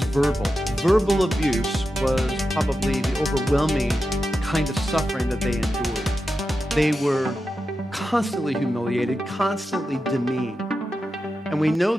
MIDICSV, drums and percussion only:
0, 0, Header, 1, 2, 480
1, 0, Start_track
1, 0, Key_signature, -2, "minor"
1, 0, Tempo, 431655
1, 21, Time_signature, 4, 2, 24, 8
1, 13069, End_track
2, 0, Start_track
2, 0, Title_t, "Drums"
2, 20, Note_on_c, 9, 36, 120
2, 20, Note_on_c, 9, 42, 88
2, 131, Note_off_c, 9, 36, 0
2, 131, Note_off_c, 9, 42, 0
2, 145, Note_on_c, 9, 42, 48
2, 256, Note_off_c, 9, 42, 0
2, 260, Note_on_c, 9, 42, 68
2, 260, Note_on_c, 9, 46, 105
2, 371, Note_off_c, 9, 46, 0
2, 372, Note_off_c, 9, 42, 0
2, 385, Note_on_c, 9, 42, 48
2, 497, Note_off_c, 9, 42, 0
2, 500, Note_on_c, 9, 36, 119
2, 501, Note_on_c, 9, 38, 117
2, 501, Note_on_c, 9, 42, 75
2, 611, Note_off_c, 9, 36, 0
2, 612, Note_off_c, 9, 38, 0
2, 612, Note_off_c, 9, 42, 0
2, 625, Note_on_c, 9, 42, 50
2, 736, Note_off_c, 9, 42, 0
2, 740, Note_on_c, 9, 46, 103
2, 741, Note_on_c, 9, 42, 71
2, 851, Note_off_c, 9, 46, 0
2, 852, Note_off_c, 9, 42, 0
2, 865, Note_on_c, 9, 42, 50
2, 976, Note_off_c, 9, 42, 0
2, 980, Note_on_c, 9, 36, 122
2, 980, Note_on_c, 9, 42, 74
2, 981, Note_off_c, 9, 42, 0
2, 981, Note_on_c, 9, 42, 93
2, 1091, Note_off_c, 9, 36, 0
2, 1092, Note_off_c, 9, 42, 0
2, 1105, Note_on_c, 9, 42, 51
2, 1216, Note_off_c, 9, 42, 0
2, 1220, Note_on_c, 9, 42, 68
2, 1220, Note_on_c, 9, 46, 111
2, 1332, Note_off_c, 9, 42, 0
2, 1332, Note_off_c, 9, 46, 0
2, 1345, Note_on_c, 9, 42, 48
2, 1456, Note_off_c, 9, 42, 0
2, 1460, Note_on_c, 9, 36, 114
2, 1460, Note_on_c, 9, 38, 121
2, 1460, Note_on_c, 9, 42, 90
2, 1461, Note_off_c, 9, 42, 0
2, 1461, Note_on_c, 9, 42, 77
2, 1571, Note_off_c, 9, 36, 0
2, 1571, Note_off_c, 9, 38, 0
2, 1572, Note_off_c, 9, 42, 0
2, 1585, Note_on_c, 9, 38, 38
2, 1585, Note_on_c, 9, 42, 52
2, 1696, Note_off_c, 9, 38, 0
2, 1697, Note_off_c, 9, 42, 0
2, 1700, Note_on_c, 9, 42, 67
2, 1700, Note_on_c, 9, 46, 107
2, 1811, Note_off_c, 9, 42, 0
2, 1812, Note_off_c, 9, 46, 0
2, 1825, Note_on_c, 9, 42, 49
2, 1936, Note_off_c, 9, 42, 0
2, 1940, Note_on_c, 9, 36, 113
2, 1940, Note_on_c, 9, 42, 89
2, 1941, Note_off_c, 9, 42, 0
2, 1941, Note_on_c, 9, 42, 71
2, 2051, Note_off_c, 9, 36, 0
2, 2052, Note_off_c, 9, 42, 0
2, 2066, Note_on_c, 9, 42, 50
2, 2177, Note_off_c, 9, 42, 0
2, 2180, Note_on_c, 9, 42, 67
2, 2181, Note_on_c, 9, 46, 101
2, 2291, Note_off_c, 9, 42, 0
2, 2292, Note_off_c, 9, 46, 0
2, 2305, Note_on_c, 9, 42, 48
2, 2417, Note_off_c, 9, 42, 0
2, 2420, Note_on_c, 9, 36, 109
2, 2420, Note_on_c, 9, 38, 115
2, 2420, Note_on_c, 9, 42, 89
2, 2421, Note_off_c, 9, 42, 0
2, 2421, Note_on_c, 9, 42, 75
2, 2531, Note_off_c, 9, 36, 0
2, 2531, Note_off_c, 9, 38, 0
2, 2532, Note_off_c, 9, 42, 0
2, 2545, Note_on_c, 9, 42, 51
2, 2656, Note_off_c, 9, 42, 0
2, 2660, Note_on_c, 9, 42, 68
2, 2661, Note_on_c, 9, 46, 104
2, 2771, Note_off_c, 9, 42, 0
2, 2772, Note_off_c, 9, 46, 0
2, 2785, Note_on_c, 9, 42, 49
2, 2897, Note_off_c, 9, 42, 0
2, 2900, Note_on_c, 9, 36, 117
2, 2901, Note_on_c, 9, 42, 89
2, 3011, Note_off_c, 9, 36, 0
2, 3012, Note_off_c, 9, 42, 0
2, 3025, Note_on_c, 9, 42, 49
2, 3136, Note_off_c, 9, 42, 0
2, 3140, Note_on_c, 9, 42, 72
2, 3141, Note_on_c, 9, 46, 105
2, 3251, Note_off_c, 9, 42, 0
2, 3252, Note_off_c, 9, 46, 0
2, 3265, Note_on_c, 9, 38, 54
2, 3265, Note_on_c, 9, 42, 49
2, 3376, Note_off_c, 9, 38, 0
2, 3376, Note_off_c, 9, 42, 0
2, 3380, Note_on_c, 9, 36, 114
2, 3380, Note_on_c, 9, 38, 120
2, 3380, Note_on_c, 9, 42, 75
2, 3491, Note_off_c, 9, 36, 0
2, 3491, Note_off_c, 9, 38, 0
2, 3492, Note_off_c, 9, 42, 0
2, 3505, Note_on_c, 9, 42, 51
2, 3616, Note_off_c, 9, 42, 0
2, 3620, Note_on_c, 9, 46, 102
2, 3621, Note_on_c, 9, 42, 67
2, 3732, Note_off_c, 9, 42, 0
2, 3732, Note_off_c, 9, 46, 0
2, 3745, Note_on_c, 9, 42, 49
2, 3856, Note_off_c, 9, 42, 0
2, 3860, Note_on_c, 9, 36, 115
2, 3860, Note_on_c, 9, 42, 89
2, 3971, Note_off_c, 9, 36, 0
2, 3972, Note_off_c, 9, 42, 0
2, 3985, Note_on_c, 9, 42, 53
2, 4096, Note_off_c, 9, 42, 0
2, 4100, Note_on_c, 9, 42, 68
2, 4100, Note_on_c, 9, 46, 105
2, 4211, Note_off_c, 9, 46, 0
2, 4212, Note_off_c, 9, 42, 0
2, 4225, Note_on_c, 9, 42, 51
2, 4336, Note_off_c, 9, 42, 0
2, 4340, Note_on_c, 9, 36, 111
2, 4340, Note_on_c, 9, 42, 77
2, 4341, Note_off_c, 9, 42, 0
2, 4341, Note_on_c, 9, 38, 121
2, 4341, Note_on_c, 9, 42, 89
2, 4452, Note_off_c, 9, 36, 0
2, 4452, Note_off_c, 9, 38, 0
2, 4452, Note_off_c, 9, 42, 0
2, 4466, Note_on_c, 9, 42, 51
2, 4577, Note_off_c, 9, 42, 0
2, 4580, Note_on_c, 9, 42, 67
2, 4581, Note_on_c, 9, 46, 102
2, 4692, Note_off_c, 9, 42, 0
2, 4692, Note_off_c, 9, 46, 0
2, 4705, Note_on_c, 9, 42, 52
2, 4816, Note_off_c, 9, 42, 0
2, 4821, Note_on_c, 9, 36, 118
2, 4821, Note_on_c, 9, 42, 91
2, 4932, Note_off_c, 9, 36, 0
2, 4932, Note_off_c, 9, 42, 0
2, 4945, Note_on_c, 9, 42, 51
2, 5057, Note_off_c, 9, 42, 0
2, 5061, Note_on_c, 9, 42, 69
2, 5061, Note_on_c, 9, 46, 104
2, 5172, Note_off_c, 9, 42, 0
2, 5172, Note_off_c, 9, 46, 0
2, 5186, Note_on_c, 9, 42, 52
2, 5297, Note_off_c, 9, 42, 0
2, 5300, Note_on_c, 9, 36, 113
2, 5300, Note_on_c, 9, 42, 76
2, 5301, Note_off_c, 9, 42, 0
2, 5301, Note_on_c, 9, 38, 116
2, 5301, Note_on_c, 9, 42, 89
2, 5412, Note_off_c, 9, 36, 0
2, 5412, Note_off_c, 9, 38, 0
2, 5412, Note_off_c, 9, 42, 0
2, 5425, Note_on_c, 9, 38, 37
2, 5425, Note_on_c, 9, 42, 53
2, 5536, Note_off_c, 9, 42, 0
2, 5537, Note_off_c, 9, 38, 0
2, 5541, Note_on_c, 9, 42, 68
2, 5541, Note_on_c, 9, 46, 104
2, 5652, Note_off_c, 9, 42, 0
2, 5652, Note_off_c, 9, 46, 0
2, 5665, Note_on_c, 9, 42, 51
2, 5777, Note_off_c, 9, 42, 0
2, 5780, Note_on_c, 9, 42, 75
2, 5781, Note_off_c, 9, 42, 0
2, 5781, Note_on_c, 9, 36, 118
2, 5781, Note_on_c, 9, 42, 90
2, 5892, Note_off_c, 9, 36, 0
2, 5892, Note_off_c, 9, 42, 0
2, 5905, Note_on_c, 9, 42, 51
2, 6016, Note_off_c, 9, 42, 0
2, 6020, Note_on_c, 9, 42, 69
2, 6020, Note_on_c, 9, 46, 107
2, 6132, Note_off_c, 9, 42, 0
2, 6132, Note_off_c, 9, 46, 0
2, 6145, Note_on_c, 9, 42, 52
2, 6256, Note_off_c, 9, 42, 0
2, 6260, Note_on_c, 9, 36, 114
2, 6260, Note_on_c, 9, 38, 117
2, 6260, Note_on_c, 9, 42, 82
2, 6372, Note_off_c, 9, 36, 0
2, 6372, Note_off_c, 9, 38, 0
2, 6372, Note_off_c, 9, 42, 0
2, 6385, Note_on_c, 9, 42, 54
2, 6497, Note_off_c, 9, 42, 0
2, 6500, Note_on_c, 9, 36, 59
2, 6500, Note_on_c, 9, 46, 105
2, 6501, Note_on_c, 9, 38, 105
2, 6501, Note_on_c, 9, 42, 78
2, 6612, Note_off_c, 9, 36, 0
2, 6612, Note_off_c, 9, 38, 0
2, 6612, Note_off_c, 9, 42, 0
2, 6612, Note_off_c, 9, 46, 0
2, 6625, Note_on_c, 9, 38, 108
2, 6625, Note_on_c, 9, 42, 81
2, 6736, Note_off_c, 9, 38, 0
2, 6736, Note_off_c, 9, 42, 0
2, 6740, Note_on_c, 9, 36, 119
2, 6740, Note_on_c, 9, 38, 109
2, 6740, Note_on_c, 9, 42, 83
2, 6741, Note_off_c, 9, 42, 0
2, 6741, Note_on_c, 9, 42, 80
2, 6852, Note_off_c, 9, 36, 0
2, 6852, Note_off_c, 9, 38, 0
2, 6852, Note_off_c, 9, 42, 0
2, 6865, Note_on_c, 9, 42, 43
2, 6865, Note_on_c, 9, 46, 59
2, 6977, Note_off_c, 9, 42, 0
2, 6977, Note_off_c, 9, 46, 0
2, 6980, Note_on_c, 9, 46, 103
2, 6981, Note_on_c, 9, 38, 106
2, 6981, Note_on_c, 9, 42, 79
2, 7092, Note_off_c, 9, 38, 0
2, 7092, Note_off_c, 9, 42, 0
2, 7092, Note_off_c, 9, 46, 0
2, 7106, Note_on_c, 9, 38, 54
2, 7106, Note_on_c, 9, 42, 52
2, 7217, Note_off_c, 9, 38, 0
2, 7217, Note_off_c, 9, 42, 0
2, 7220, Note_on_c, 9, 36, 114
2, 7221, Note_on_c, 9, 38, 115
2, 7221, Note_on_c, 9, 42, 91
2, 7332, Note_off_c, 9, 36, 0
2, 7332, Note_off_c, 9, 38, 0
2, 7332, Note_off_c, 9, 42, 0
2, 7346, Note_on_c, 9, 42, 54
2, 7457, Note_off_c, 9, 42, 0
2, 7461, Note_on_c, 9, 38, 102
2, 7461, Note_on_c, 9, 42, 78
2, 7461, Note_on_c, 9, 46, 105
2, 7572, Note_off_c, 9, 38, 0
2, 7572, Note_off_c, 9, 42, 0
2, 7572, Note_off_c, 9, 46, 0
2, 7585, Note_on_c, 9, 38, 35
2, 7585, Note_on_c, 9, 42, 52
2, 7696, Note_off_c, 9, 38, 0
2, 7697, Note_off_c, 9, 42, 0
2, 7701, Note_on_c, 9, 49, 79
2, 7812, Note_off_c, 9, 49, 0
2, 13069, End_track
0, 0, End_of_file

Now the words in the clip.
verbal. Verbal abuse was probably the overwhelming kind of suffering that they endured. They were constantly humiliated, constantly demeaned. And we know